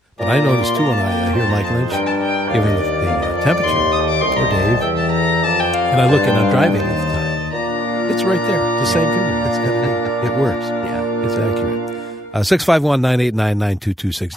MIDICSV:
0, 0, Header, 1, 5, 480
1, 0, Start_track
1, 0, Key_signature, -2, "major"
1, 0, Tempo, 577478
1, 155, Time_signature, 3, 2, 24, 8
1, 3514, Tempo, 621762
1, 4954, Tempo, 689655
1, 5434, Tempo, 743494
1, 9328, End_track
2, 0, Start_track
2, 0, Title_t, "Violin"
2, 0, Program_c, 0, 40
2, 162, Note_on_c, 0, 82, 87
2, 409, Note_on_c, 0, 86, 86
2, 421, Note_off_c, 0, 82, 0
2, 519, Note_off_c, 0, 86, 0
2, 524, Note_on_c, 0, 84, 80
2, 639, Note_off_c, 0, 84, 0
2, 643, Note_on_c, 0, 82, 72
2, 765, Note_on_c, 0, 81, 78
2, 777, Note_off_c, 0, 82, 0
2, 881, Note_off_c, 0, 81, 0
2, 886, Note_on_c, 0, 79, 76
2, 1115, Note_off_c, 0, 79, 0
2, 1127, Note_on_c, 0, 81, 93
2, 1244, Note_on_c, 0, 82, 77
2, 1256, Note_off_c, 0, 81, 0
2, 1353, Note_off_c, 0, 82, 0
2, 1358, Note_on_c, 0, 81, 84
2, 1425, Note_off_c, 0, 81, 0
2, 1603, Note_on_c, 0, 79, 92
2, 1648, Note_off_c, 0, 79, 0
2, 1715, Note_on_c, 0, 81, 79
2, 1761, Note_off_c, 0, 81, 0
2, 1845, Note_on_c, 0, 79, 88
2, 2070, Note_off_c, 0, 79, 0
2, 2074, Note_on_c, 0, 77, 81
2, 2186, Note_off_c, 0, 77, 0
2, 2199, Note_on_c, 0, 75, 80
2, 2308, Note_off_c, 0, 75, 0
2, 2315, Note_on_c, 0, 74, 75
2, 2541, Note_off_c, 0, 74, 0
2, 2546, Note_on_c, 0, 77, 108
2, 2593, Note_off_c, 0, 77, 0
2, 2679, Note_on_c, 0, 75, 61
2, 2724, Note_off_c, 0, 75, 0
2, 2779, Note_on_c, 0, 74, 93
2, 3024, Note_on_c, 0, 84, 105
2, 3037, Note_off_c, 0, 74, 0
2, 3257, Note_off_c, 0, 84, 0
2, 3262, Note_on_c, 0, 87, 108
2, 3313, Note_off_c, 0, 87, 0
2, 3395, Note_on_c, 0, 86, 100
2, 3499, Note_on_c, 0, 84, 94
2, 3512, Note_off_c, 0, 86, 0
2, 3621, Note_on_c, 0, 82, 90
2, 3633, Note_off_c, 0, 84, 0
2, 3733, Note_on_c, 0, 81, 86
2, 3745, Note_off_c, 0, 82, 0
2, 3960, Note_off_c, 0, 81, 0
2, 3964, Note_on_c, 0, 79, 100
2, 4014, Note_off_c, 0, 79, 0
2, 4089, Note_on_c, 0, 81, 88
2, 4193, Note_off_c, 0, 81, 0
2, 4198, Note_on_c, 0, 82, 108
2, 4448, Note_on_c, 0, 81, 114
2, 4460, Note_off_c, 0, 82, 0
2, 4573, Note_on_c, 0, 79, 100
2, 4585, Note_off_c, 0, 81, 0
2, 4680, Note_on_c, 0, 77, 98
2, 4691, Note_off_c, 0, 79, 0
2, 4948, Note_on_c, 0, 81, 102
2, 4959, Note_off_c, 0, 77, 0
2, 5069, Note_off_c, 0, 81, 0
2, 5078, Note_on_c, 0, 79, 85
2, 5184, Note_off_c, 0, 79, 0
2, 5188, Note_on_c, 0, 77, 82
2, 5237, Note_off_c, 0, 77, 0
2, 5312, Note_on_c, 0, 79, 85
2, 5361, Note_off_c, 0, 79, 0
2, 5434, Note_on_c, 0, 81, 95
2, 5904, Note_off_c, 0, 81, 0
2, 5916, Note_on_c, 0, 82, 91
2, 8612, Note_off_c, 0, 82, 0
2, 9328, End_track
3, 0, Start_track
3, 0, Title_t, "Oboe"
3, 0, Program_c, 1, 68
3, 159, Note_on_c, 1, 74, 56
3, 607, Note_off_c, 1, 74, 0
3, 640, Note_on_c, 1, 74, 61
3, 1113, Note_on_c, 1, 72, 62
3, 1126, Note_off_c, 1, 74, 0
3, 1585, Note_on_c, 1, 70, 60
3, 1597, Note_off_c, 1, 72, 0
3, 2061, Note_on_c, 1, 74, 75
3, 2074, Note_off_c, 1, 70, 0
3, 3509, Note_on_c, 1, 75, 75
3, 3521, Note_off_c, 1, 74, 0
3, 3965, Note_off_c, 1, 75, 0
3, 3970, Note_on_c, 1, 76, 67
3, 4446, Note_on_c, 1, 74, 70
3, 4457, Note_off_c, 1, 76, 0
3, 4948, Note_off_c, 1, 74, 0
3, 4952, Note_on_c, 1, 72, 68
3, 5314, Note_off_c, 1, 72, 0
3, 5433, Note_on_c, 1, 72, 65
3, 5665, Note_off_c, 1, 72, 0
3, 5912, Note_on_c, 1, 74, 65
3, 8608, Note_off_c, 1, 74, 0
3, 9328, End_track
4, 0, Start_track
4, 0, Title_t, "Pipe organ"
4, 0, Program_c, 2, 19
4, 152, Note_on_c, 2, 46, 52
4, 277, Note_on_c, 2, 65, 47
4, 402, Note_on_c, 2, 67, 34
4, 470, Note_off_c, 2, 65, 0
4, 519, Note_on_c, 2, 65, 37
4, 520, Note_off_c, 2, 67, 0
4, 603, Note_off_c, 2, 46, 0
4, 633, Note_on_c, 2, 58, 52
4, 711, Note_off_c, 2, 65, 0
4, 752, Note_on_c, 2, 74, 46
4, 874, Note_on_c, 2, 65, 44
4, 946, Note_off_c, 2, 74, 0
4, 995, Note_on_c, 2, 70, 47
4, 1066, Note_off_c, 2, 65, 0
4, 1081, Note_off_c, 2, 58, 0
4, 1115, Note_off_c, 2, 70, 0
4, 1116, Note_on_c, 2, 41, 46
4, 1234, Note_on_c, 2, 75, 46
4, 1359, Note_on_c, 2, 77, 40
4, 1424, Note_off_c, 2, 75, 0
4, 1475, Note_off_c, 2, 77, 0
4, 1479, Note_on_c, 2, 75, 47
4, 1557, Note_off_c, 2, 41, 0
4, 1594, Note_off_c, 2, 75, 0
4, 1602, Note_on_c, 2, 43, 51
4, 1709, Note_on_c, 2, 74, 46
4, 1832, Note_on_c, 2, 75, 37
4, 1899, Note_off_c, 2, 74, 0
4, 1949, Note_off_c, 2, 75, 0
4, 1951, Note_on_c, 2, 74, 45
4, 2038, Note_off_c, 2, 43, 0
4, 2066, Note_on_c, 2, 39, 53
4, 2067, Note_on_c, 2, 62, 48
4, 2139, Note_off_c, 2, 74, 0
4, 2189, Note_on_c, 2, 70, 47
4, 2256, Note_off_c, 2, 62, 0
4, 2311, Note_on_c, 2, 74, 50
4, 2377, Note_off_c, 2, 70, 0
4, 2429, Note_on_c, 2, 70, 50
4, 2498, Note_off_c, 2, 74, 0
4, 2508, Note_off_c, 2, 39, 0
4, 2543, Note_on_c, 2, 41, 58
4, 2547, Note_on_c, 2, 74, 50
4, 2617, Note_off_c, 2, 70, 0
4, 2663, Note_on_c, 2, 70, 52
4, 2736, Note_off_c, 2, 74, 0
4, 2781, Note_on_c, 2, 69, 46
4, 2855, Note_off_c, 2, 70, 0
4, 2894, Note_on_c, 2, 74, 55
4, 2902, Note_off_c, 2, 69, 0
4, 2991, Note_off_c, 2, 41, 0
4, 3020, Note_off_c, 2, 74, 0
4, 3023, Note_on_c, 2, 39, 60
4, 3136, Note_on_c, 2, 67, 50
4, 3271, Note_on_c, 2, 69, 41
4, 3337, Note_off_c, 2, 67, 0
4, 3392, Note_off_c, 2, 69, 0
4, 3396, Note_on_c, 2, 67, 46
4, 3481, Note_off_c, 2, 39, 0
4, 3507, Note_on_c, 2, 36, 61
4, 3507, Note_on_c, 2, 60, 59
4, 3585, Note_off_c, 2, 67, 0
4, 3628, Note_on_c, 2, 72, 50
4, 3694, Note_off_c, 2, 60, 0
4, 3747, Note_on_c, 2, 67, 53
4, 3813, Note_off_c, 2, 72, 0
4, 3861, Note_on_c, 2, 72, 58
4, 3931, Note_off_c, 2, 67, 0
4, 3942, Note_off_c, 2, 36, 0
4, 3969, Note_on_c, 2, 40, 60
4, 3977, Note_off_c, 2, 72, 0
4, 4090, Note_on_c, 2, 67, 50
4, 4216, Note_on_c, 2, 69, 48
4, 4284, Note_off_c, 2, 67, 0
4, 4336, Note_off_c, 2, 69, 0
4, 4342, Note_on_c, 2, 67, 51
4, 4422, Note_off_c, 2, 40, 0
4, 4451, Note_on_c, 2, 41, 56
4, 4460, Note_off_c, 2, 67, 0
4, 4572, Note_on_c, 2, 72, 50
4, 4707, Note_on_c, 2, 74, 41
4, 4774, Note_off_c, 2, 72, 0
4, 4830, Note_off_c, 2, 74, 0
4, 4833, Note_on_c, 2, 72, 47
4, 4921, Note_off_c, 2, 41, 0
4, 4955, Note_on_c, 2, 43, 58
4, 4958, Note_on_c, 2, 63, 49
4, 5027, Note_off_c, 2, 72, 0
4, 5069, Note_on_c, 2, 72, 52
4, 5145, Note_off_c, 2, 63, 0
4, 5193, Note_on_c, 2, 63, 50
4, 5262, Note_off_c, 2, 72, 0
4, 5309, Note_on_c, 2, 75, 51
4, 5386, Note_off_c, 2, 63, 0
4, 5407, Note_off_c, 2, 43, 0
4, 5432, Note_on_c, 2, 72, 53
4, 5433, Note_on_c, 2, 39, 53
4, 5503, Note_off_c, 2, 75, 0
4, 5549, Note_on_c, 2, 75, 47
4, 5621, Note_off_c, 2, 72, 0
4, 5673, Note_on_c, 2, 74, 46
4, 5743, Note_off_c, 2, 75, 0
4, 5793, Note_off_c, 2, 74, 0
4, 5797, Note_on_c, 2, 75, 45
4, 5887, Note_off_c, 2, 39, 0
4, 5909, Note_on_c, 2, 46, 57
4, 5916, Note_off_c, 2, 75, 0
4, 5958, Note_on_c, 2, 58, 53
4, 6001, Note_on_c, 2, 62, 58
4, 6046, Note_on_c, 2, 65, 59
4, 6090, Note_on_c, 2, 70, 58
4, 6137, Note_on_c, 2, 77, 54
4, 8605, Note_off_c, 2, 46, 0
4, 8654, Note_off_c, 2, 58, 0
4, 8697, Note_off_c, 2, 62, 0
4, 8742, Note_off_c, 2, 65, 0
4, 8786, Note_off_c, 2, 70, 0
4, 8833, Note_off_c, 2, 77, 0
4, 9328, End_track
5, 0, Start_track
5, 0, Title_t, "Bassoon"
5, 0, Program_c, 3, 70
5, 161, Note_on_c, 3, 46, 66
5, 640, Note_on_c, 3, 58, 64
5, 652, Note_off_c, 3, 46, 0
5, 1116, Note_off_c, 3, 58, 0
5, 1120, Note_on_c, 3, 41, 54
5, 1583, Note_off_c, 3, 41, 0
5, 1590, Note_on_c, 3, 43, 70
5, 2056, Note_off_c, 3, 43, 0
5, 2069, Note_on_c, 3, 39, 69
5, 2534, Note_off_c, 3, 39, 0
5, 2543, Note_on_c, 3, 41, 61
5, 3015, Note_off_c, 3, 41, 0
5, 3026, Note_on_c, 3, 39, 89
5, 3512, Note_on_c, 3, 36, 78
5, 3524, Note_off_c, 3, 39, 0
5, 3971, Note_on_c, 3, 40, 76
5, 3983, Note_off_c, 3, 36, 0
5, 4453, Note_on_c, 3, 41, 81
5, 4464, Note_off_c, 3, 40, 0
5, 4947, Note_off_c, 3, 41, 0
5, 4952, Note_on_c, 3, 43, 82
5, 5424, Note_off_c, 3, 43, 0
5, 5433, Note_on_c, 3, 39, 59
5, 5807, Note_off_c, 3, 39, 0
5, 5917, Note_on_c, 3, 46, 69
5, 8613, Note_off_c, 3, 46, 0
5, 9328, End_track
0, 0, End_of_file